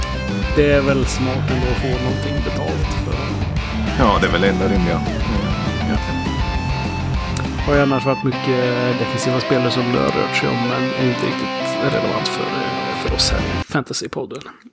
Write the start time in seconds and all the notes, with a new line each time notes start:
Already playing: C3 G3
0.00 C4 D5
0.13 C2 C3 G3 C5
0.27 A2 C3 G3 B4, snare, open hi-hat
0.42 C2 C3 G3 C4 C5, kick
0.50 kick
0.57 C2 C3 G3, kick, open hi-hat
0.72 G1 C3 G3 C4, kick
0.87 C2 C3 G3, snare, open hi-hat
1.03 G1 G2 D3 G3, kick, crash
1.18 G1 G2 D3 G3
1.33 G1 G2 D3
1.48 E2 G2 D3 F5 A5, snare, open hi-hat
1.62 G1 G2 D3 G3 B4 G5, kick
1.70 kick
1.78 G1 G2 D3 D5 F5, kick, open hi-hat
1.92 D1 G2 D3 G3 D5, kick
2.07 G1 G2 D3, snare, open hi-hat
2.23 G2 D3
2.37 G1 G2 D3 G3, kick, open hi-hat
2.53 G1 G2 D3
2.67 E2 G2 D3, snare, open hi-hat
2.82 G1 G2 D3 G3, kick
2.89 kick
2.97 G1 G2 D3, kick, open hi-hat
3.12 D1 G2 D3 G3, kick
3.27 G1 G2 D3, snare
3.41 G2 D3, floor tom
3.56 D1 D2 A2 D3, kick, crash
3.71 D1 D2 A2
3.86 C2 D2 A2 D3 F#5 A5, snare, open hi-hat
4.00 D1 D2 A2 D3 D5 F5, kick
4.08 kick
4.16 D1 D2 A2 D3 D5 F5, kick, open hi-hat
4.31 A1 D2 A2 D3 F#5, kick
4.46 D1 D2 A2 D3, snare, open hi-hat
4.60 D2 A2 D3
4.76 D1 D2 A2 D3, kick, open hi-hat
4.90 D1 D2 A2
5.05 C2 D2 A2 D3, snare, open hi-hat
5.20 D1 D2 A2 D3, kick
5.28 kick
5.35 D1 D2 A2 D3 D5, kick, open hi-hat
5.50 A1 D2 A2 D3 E5, kick
5.65 E1 D2 A2 D3 D5, snare, open hi-hat
5.80 D2 A2 D3 F#5
5.95 F1 F2 C3 F3 A5, kick, open hi-hat
6.10 F1 F2 C3
6.25 D2 F2 C3 F3 B5, snare, open hi-hat
6.39 F1 F2 C3 F3 A5, kick
6.47 kick
6.54 F1 F2 C3 F3, kick, open hi-hat
6.69 C2 F2 C3 F3, kick
6.84 F1 F2 C3 F3, snare, open hi-hat
6.99 F2 C3 F3
7.14 F1 F2 C3 F3, kick, open hi-hat
7.29 F1 F2 C3
7.44 D2 F2 C3 F3, snare, open hi-hat
7.59 F1 F2 C3 F3 A5 C6, kick
7.66 kick
7.73 F5 D6, kick, crash
7.90 A5
8.32 C3 G3 C4 C5
8.63 C3 G3 C4 D4 D5
8.77 C3 G3 C4
8.91 C3 G3 C4 C5
9.20 C3 G3 C4 E4 E5
9.35 C3 G3 C4 E4 E5
9.50 C3 G3 C4
9.80 C3 G3 C4 F#4 F#5
9.95 C3 G3 C4 G4 G5
10.10 C3 G3 C4
10.39 C3 G3 C4 G4 G5
10.55 C3 G3 C4
10.64 B4
10.70 C3 G3 C4 C5
10.99 C3 G3 C4 D4 D5
11.15 C3 G3 C4
11.30 C3 G3 C4 C5
11.59 C3 G3 C4 E4 E5
11.75 C3 G3 C4
11.89 C3 G3 C4 E4 E5
12.04 E4 E5
12.19 C3 G3 C4 F#4 F#5
12.34 C3 G3 C4
12.49 C3 G3 C4 G4 G5
12.62 G4 G5
12.78 C3 G3 C4 G4 G5
12.94 F2 C3 F3
13.07 F1 F2 C3 F3 C4 C5, kick, crash
13.31 kick
13.37 F1 F2 C3 F3 D4 D5, snare, crash
13.51 F1 F2 C3 C4 C5
13.55 F3